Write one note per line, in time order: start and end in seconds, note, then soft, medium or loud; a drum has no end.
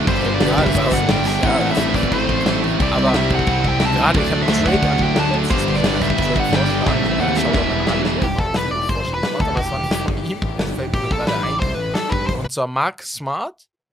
0.07 0.22 G1 loud
0.07 0.40 G2 medium
0.07 0.41 D3 loud
0.07 0.42 G3 loud
0.07 1.26 B3 loud
0.07 1.25 D4 loud
0.07 0.32 G4 medium
0.07 0.34 C5 medium
0.07 kick loud
0.07 crash medium
0.24 0.39 G1 medium
0.24 crash medium
0.34 0.57 B4 medium
0.34 0.60 D5 loud
0.41 0.70 G1 loud
0.41 0.59 G2 medium
0.41 0.58 D3 medium
0.41 0.57 G3 medium
0.41 snare loud
0.41 crash medium
0.58 0.74 G2 medium
0.58 0.74 D3 medium
0.58 0.75 G3 loud
0.58 0.90 B4 medium
0.58 0.94 E5 loud
0.58 kick medium
0.58 crash medium
0.66 kick medium
0.75 0.89 G1 loud
0.75 1.07 G2 loud
0.75 1.08 D3 loud
0.75 1.09 G3 loud
0.75 kick loud
0.75 crash medium
0.91 1.07 G1 medium
0.91 1.09 D5 medium
0.91 1.10 F#5 loud
0.91 kick medium
0.91 crash medium
1.08 1.37 G1 loud
1.08 1.25 G2 medium
1.08 1.25 D3 medium
1.08 1.24 G3 medium
1.08 1.26 D5 medium
1.08 1.26 G5 medium
1.08 snare loud
1.08 crash medium
1.25 1.43 G2 medium
1.25 1.42 D3 medium
1.25 1.42 G3 loud
1.25 1.43 B3 medium
1.25 1.42 D4 medium
1.25 1.43 E5 medium
1.25 1.45 G5 loud
1.25 crash medium
1.43 1.58 A1 loud
1.43 1.76 A2 loud
1.43 1.77 E3 medium
1.43 1.77 A3 loud
1.43 2.62 C4 loud
1.43 2.61 E4 loud
1.43 1.69 C5 medium
1.43 1.71 F#5 loud
1.43 kick loud
1.43 crash medium
1.58 1.73 A1 medium
1.58 snare soft
1.58 crash medium
1.70 1.93 C5 medium
1.70 1.93 E5 loud
1.77 2.06 A1 medium
1.77 1.94 A2 medium
1.77 1.94 E3 medium
1.77 1.93 A3 loud
1.77 snare loud
1.77 crash medium
1.94 2.10 A2 medium
1.94 2.11 E3 medium
1.94 2.12 A3 loud
1.94 2.11 B4 medium
1.94 2.13 D5 medium
1.94 kick medium
1.94 crash medium
2.03 kick medium
2.11 2.26 A1 medium
2.11 2.45 A2 medium
2.11 2.46 E3 loud
2.11 2.47 A3 loud
2.11 2.59 A4 medium
2.11 2.59 C5 medium
2.11 kick medium
2.11 crash medium
2.28 2.43 A1 medium
2.28 kick medium
2.28 crash medium
2.44 2.73 A1 medium
2.44 2.63 A2 medium
2.44 2.62 E3 medium
2.44 2.61 A3 medium
2.44 snare loud
2.44 crash medium
2.62 2.78 A2 medium
2.62 2.79 E3 medium
2.62 2.79 A3 medium
2.62 2.79 C4 medium
2.62 2.78 E4 loud
2.62 crash medium
2.78 2.94 C2 medium
2.78 3.11 C3 medium
2.78 3.12 G3 medium
2.78 3.13 C4 loud
2.78 3.98 E4 loud
2.78 3.04 G4 medium
2.78 kick loud
2.78 crash medium
2.82 3.07 D5 loud
2.96 3.10 C2 medium
2.96 crash medium
3.06 3.30 C5 medium
3.06 3.30 E5 loud
3.06 snare soft
3.12 3.41 C2 medium
3.12 3.30 C3 medium
3.12 3.29 G3 medium
3.12 3.28 C4 medium
3.12 snare loud
3.12 crash medium
3.29 3.45 C3 medium
3.29 3.46 G3 medium
3.29 3.47 C4 loud
3.29 3.63 C5 medium
3.29 kick medium
3.29 crash medium
3.35 3.67 F#5 loud
3.39 kick medium
3.47 3.61 C2 loud
3.47 3.79 C3 medium
3.47 3.80 G3 loud
3.47 3.81 C4 loud
3.47 kick loud
3.47 crash medium
3.64 3.79 C2 medium
3.64 3.81 E5 medium
3.64 kick medium
3.64 crash medium
3.69 3.86 G5 loud
3.80 4.10 C#2 loud
3.80 3.98 C3 medium
3.80 3.98 G3 medium
3.80 3.97 C4 loud
3.80 3.99 E5 medium
3.80 snare loud
3.80 crash medium
3.86 4.01 A5 loud
3.98 4.15 C3 medium
3.98 4.15 G3 medium
3.98 4.14 C4 loud
3.98 4.15 E4 loud
3.98 crash medium
4.14 4.29 D2 loud
4.14 4.47 D3 medium
4.14 5.33 F#3 medium
4.14 4.48 A3 medium
4.14 4.50 D4 loud
4.14 4.40 A4 medium
4.14 kick loud
4.14 crash medium
4.18 4.42 D5 loud
4.30 4.45 D2 loud
4.30 snare soft
4.30 crash medium
4.40 4.65 C5 medium
4.40 4.68 E5 loud
4.40 snare soft
4.48 4.77 D2 loud
4.48 4.66 D3 medium
4.48 4.66 A3 medium
4.48 4.66 D4 medium
4.48 snare loud
4.48 crash medium
4.65 4.81 D3 medium
4.65 4.83 A3 medium
4.65 4.83 D4 loud
4.65 5.02 F#5 loud
4.65 kick medium
4.65 crash medium
4.70 5.00 D5 loud
4.74 kick medium
4.82 4.97 D2 loud
4.82 5.14 D3 loud
4.82 5.15 A3 loud
4.82 5.16 D4 loud
4.82 kick loud
4.82 crash medium
4.98 5.14 D2 medium
4.98 kick medium
4.98 crash medium
5.02 5.19 E5 medium
5.02 5.19 G5 loud
5.16 5.45 D2 medium
5.16 5.34 D3 medium
5.16 5.33 A3 medium
5.16 5.33 D4 loud
5.16 5.35 F#5 medium
5.16 5.35 A5 loud
5.16 snare loud
5.16 crash medium
5.34 5.50 D3 medium
5.34 5.50 F#3 medium
5.34 5.50 A3 medium
5.34 5.50 D4 loud
5.34 crash medium
5.50 5.65 G1 loud
5.50 5.84 G2 medium
5.50 5.85 D3 medium
5.50 5.85 G3 loud
5.50 6.69 B3 loud
5.50 6.68 D4 loud
5.50 5.75 G4 medium
5.50 5.77 C5 loud
5.50 kick loud
5.50 crash medium
5.67 5.81 G1 medium
5.67 snare soft
5.67 crash medium
5.76 6.01 B4 medium
5.76 6.02 D5 loud
5.76 snare soft
5.83 6.12 G1 medium
5.83 6.02 G2 medium
5.83 6.02 D3 medium
5.83 6.01 G3 loud
5.83 snare loud
5.83 crash medium
6.01 6.18 G2 medium
6.01 6.19 D3 medium
6.01 6.19 G3 loud
6.01 6.34 B4 medium
6.01 6.37 E5 loud
6.01 kick medium
6.01 crash medium
6.10 kick medium
6.18 6.33 G1 loud
6.18 6.52 G2 loud
6.18 6.52 D3 loud
6.18 6.53 G3 loud
6.18 kick loud
6.18 crash medium
6.36 6.50 G1 loud
6.36 6.52 D5 medium
6.36 6.54 F#5 loud
6.36 kick medium
6.36 crash medium
6.51 6.80 G1 loud
6.51 6.70 G2 medium
6.51 6.69 D3 medium
6.51 6.68 G3 loud
6.51 6.88 G5 medium
6.51 snare loud
6.51 crash medium
6.57 6.88 D5 medium
6.69 6.86 G2 medium
6.69 6.86 D3 medium
6.69 6.85 G3 loud
6.69 6.86 B3 medium
6.69 6.85 D4 loud
6.69 crash medium
6.86 7.01 A1 loud
6.86 7.20 A2 medium
6.86 7.21 E3 loud
6.86 7.22 A3 loud
6.86 7.54 C4 loud
6.86 7.55 E4 loud
6.86 7.19 C5 medium
6.86 7.22 E5 loud
6.86 kick loud
6.86 snare medium
7.03 7.17 A1 loud
7.03 snare medium
7.19 7.48 D#2 loud
7.19 7.39 A2 medium
7.19 7.38 E3 medium
7.19 7.38 A3 loud
7.19 7.37 C5 medium
7.19 7.38 F#5 loud
7.37 7.55 A2 medium
7.37 7.54 E3 medium
7.37 7.54 A3 medium
7.37 8.01 E5 medium
7.37 snare medium
7.42 8.03 B4 medium
7.53 7.68 E1 loud
7.53 7.88 E2 medium
7.53 7.88 B2 loud
7.53 7.89 E3 loud
7.53 8.22 G3 loud
7.53 8.22 B3 loud
7.53 8.22 E4 medium
7.53 kick loud
7.53 snare medium
7.71 7.86 E1 loud
7.87 8.16 E1 loud
7.87 8.06 E2 medium
7.87 8.06 B2 medium
7.87 8.05 E3 loud
7.87 snare loud
8.05 8.22 E2 medium
8.05 8.22 B2 medium
8.05 8.22 E3 medium
8.05 snare medium
8.21 8.38 E1 medium
8.21 8.40 G4 medium
8.21 kick loud
8.21 open hi-hat medium
8.38 8.53 F1 medium
8.38 8.55 A4 medium
8.38 kick loud
8.54 8.70 E1 medium
8.54 8.71 B4 medium
8.54 snare loud
8.54 open hi-hat medium
8.70 8.87 E1 medium
8.70 8.89 D5 medium
8.80 snare soft
8.89 9.05 G1 loud
8.89 9.14 C5 medium
8.89 kick loud
8.89 open hi-hat medium
9.06 9.22 E1 medium
9.14 9.41 B4 medium
9.23 snare loud
9.23 open hi-hat soft
9.40 9.56 D2 medium
9.40 9.57 A4 medium
9.40 kick loud
9.55 9.71 E1 medium
9.55 10.04 G4 medium
9.55 kick medium
9.55 open hi-hat medium
9.72 9.88 E1 medium
9.89 10.06 F1 medium
9.89 snare loud
9.89 open hi-hat medium
10.08 10.24 G1 medium
10.08 kick medium
10.16 snare soft
10.24 open hi-hat soft
10.42 10.58 A1 medium
10.42 kick loud
10.58 10.75 G1 medium
10.58 snare loud
10.58 open hi-hat soft
10.76 10.92 E1 medium
10.93 11.09 A1 medium
10.93 11.11 G4 medium
10.93 kick loud
10.93 open hi-hat medium
11.11 11.27 A#1 medium
11.11 11.27 A4 medium
11.11 kick loud
11.27 11.42 A1 medium
11.27 11.43 B4 medium
11.27 snare loud
11.27 open hi-hat medium
11.43 11.60 A1 medium
11.43 11.59 D5 medium
11.60 11.76 C2 loud
11.60 11.75 C5 medium
11.60 kick loud
11.60 open hi-hat medium
11.75 11.93 A1 medium
11.75 11.94 B4 medium
11.94 12.12 A4 medium
11.94 snare loud
11.94 open hi-hat medium
12.10 12.28 G2 loud
12.10 12.26 B4 medium
12.10 kick loud
12.27 12.44 A1 medium
12.27 12.32 C5 medium
12.27 kick medium
12.27 open hi-hat medium
12.44 12.48 A1 medium
12.44 12.48 B4 medium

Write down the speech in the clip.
Kyrie ja, Irving war es Point. nicht. Ja, das ist das. Das meine ich. Aber gerade, ich habe ein Trade-Angebot letztens gesehen, also einen Trade-Vorschlag. Mhm. Ne? Shoutout an Ali, der immer viele Vorschläge macht, aber das war nicht von ihm. Das fällt mir nur gerade ein. Und zwar Mark Smart